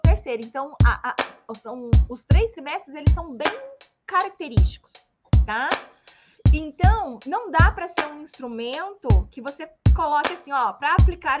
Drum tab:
HH |xxxxxx|xxxxxx|xxxxxx|xxxxxx|
CP |---x--|---x--|---x--|---x--|
BD |o-o--o|o-o---|o-o--o|o-o---|

HH |xxxxxx|
CP |---x--|
BD |o-o--o|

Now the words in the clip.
terceiro. Então, a, a, são os três trimestres eles são bem característicos, tá? Então, não dá para ser um instrumento que você coloque assim, ó, para aplicar